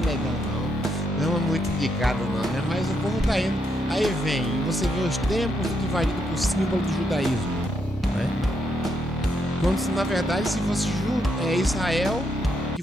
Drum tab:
CC |x-x-x-x-x-x-x-x-|x-x-x-x-x-x-x-x-|x-x-x-x-x-x-x-x-|x-x-x-x-x-x-x-x-|
SD |----o--o----o---|----o-------o---|----o-----o-o---|----o-----o-o---|
BD |o---------o-----|o-------o-o---o-|o-------o-o---o-|o-------o-o---o-|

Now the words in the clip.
legal, não. Não é muito indicado, não, né? Mas o povo tá indo. Aí vem, você vê os templos tudo invadido por símbolo do judaísmo, né? Quando, na verdade, se fosse é, Israel que